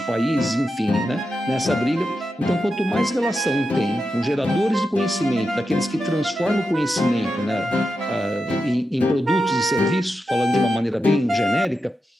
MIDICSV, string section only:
0, 0, Header, 1, 2, 480
1, 0, Start_track
1, 0, Key_signature, -4, "minor"
1, 0, Tempo, 508044
1, 833, Time_signature, 4, 2, 24, 8
1, 11006, End_track
2, 0, Start_track
2, 0, Title_t, "String section"
2, 0, Program_c, 0, 48
2, 348, Note_on_c, 0, 55, 52
2, 348, Note_on_c, 0, 60, 53
2, 353, Note_on_c, 0, 64, 63
2, 552, Note_off_c, 0, 55, 0
2, 552, Note_off_c, 0, 60, 0
2, 555, Note_off_c, 0, 64, 0
2, 831, Note_on_c, 0, 56, 83
2, 831, Note_on_c, 0, 60, 68
2, 835, Note_on_c, 0, 65, 88
2, 1523, Note_off_c, 0, 56, 0
2, 1523, Note_off_c, 0, 60, 0
2, 1525, Note_off_c, 0, 65, 0
2, 1561, Note_on_c, 0, 60, 71
2, 1562, Note_on_c, 0, 56, 68
2, 1565, Note_on_c, 0, 65, 78
2, 2248, Note_off_c, 0, 56, 0
2, 2248, Note_off_c, 0, 60, 0
2, 2250, Note_off_c, 0, 65, 0
2, 2280, Note_on_c, 0, 56, 60
2, 2283, Note_on_c, 0, 60, 52
2, 2283, Note_on_c, 0, 65, 69
2, 2484, Note_off_c, 0, 56, 0
2, 2486, Note_off_c, 0, 60, 0
2, 2486, Note_off_c, 0, 65, 0
2, 2763, Note_on_c, 0, 55, 84
2, 2765, Note_on_c, 0, 60, 78
2, 2766, Note_on_c, 0, 64, 97
2, 3448, Note_off_c, 0, 55, 0
2, 3449, Note_off_c, 0, 60, 0
2, 3449, Note_off_c, 0, 64, 0
2, 3483, Note_on_c, 0, 55, 73
2, 3484, Note_on_c, 0, 60, 63
2, 3486, Note_on_c, 0, 64, 84
2, 4163, Note_off_c, 0, 55, 0
2, 4163, Note_off_c, 0, 60, 0
2, 4164, Note_off_c, 0, 64, 0
2, 4200, Note_on_c, 0, 55, 65
2, 4203, Note_on_c, 0, 60, 56
2, 4206, Note_on_c, 0, 64, 70
2, 4400, Note_off_c, 0, 55, 0
2, 4401, Note_off_c, 0, 60, 0
2, 4403, Note_off_c, 0, 64, 0
2, 4674, Note_on_c, 0, 55, 87
2, 4677, Note_on_c, 0, 59, 69
2, 4680, Note_on_c, 0, 65, 94
2, 5352, Note_off_c, 0, 55, 0
2, 5354, Note_off_c, 0, 59, 0
2, 5355, Note_off_c, 0, 65, 0
2, 5391, Note_on_c, 0, 59, 68
2, 5392, Note_on_c, 0, 55, 72
2, 5393, Note_on_c, 0, 65, 76
2, 6068, Note_off_c, 0, 59, 0
2, 6069, Note_off_c, 0, 55, 0
2, 6070, Note_off_c, 0, 65, 0
2, 6101, Note_on_c, 0, 55, 70
2, 6102, Note_on_c, 0, 59, 61
2, 6105, Note_on_c, 0, 65, 72
2, 6302, Note_off_c, 0, 55, 0
2, 6302, Note_off_c, 0, 59, 0
2, 6304, Note_off_c, 0, 65, 0
2, 6570, Note_on_c, 0, 48, 87
2, 6574, Note_on_c, 0, 56, 80
2, 6574, Note_on_c, 0, 65, 87
2, 6575, Note_on_c, 0, 60, 83
2, 7256, Note_off_c, 0, 48, 0
2, 7258, Note_off_c, 0, 56, 0
2, 7258, Note_off_c, 0, 65, 0
2, 7259, Note_off_c, 0, 60, 0
2, 7285, Note_on_c, 0, 48, 67
2, 7287, Note_on_c, 0, 56, 67
2, 7289, Note_on_c, 0, 60, 64
2, 7290, Note_on_c, 0, 65, 73
2, 7493, Note_off_c, 0, 48, 0
2, 7495, Note_off_c, 0, 56, 0
2, 7495, Note_off_c, 0, 60, 0
2, 7496, Note_off_c, 0, 65, 0
2, 7528, Note_on_c, 0, 60, 69
2, 7529, Note_on_c, 0, 55, 68
2, 7533, Note_on_c, 0, 64, 78
2, 7736, Note_off_c, 0, 60, 0
2, 7737, Note_off_c, 0, 55, 0
2, 7739, Note_off_c, 0, 64, 0
2, 8016, Note_on_c, 0, 55, 72
2, 8018, Note_on_c, 0, 60, 61
2, 8021, Note_on_c, 0, 64, 81
2, 8223, Note_off_c, 0, 55, 0
2, 8224, Note_off_c, 0, 60, 0
2, 8226, Note_off_c, 0, 64, 0
2, 11006, End_track
0, 0, End_of_file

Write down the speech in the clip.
países, enfim, né, nessa briga. Então, quanto mais relação tem com geradores de conhecimento, daqueles que transformam o conhecimento né, em, em produtos e serviços, falando de uma maneira bem genérica,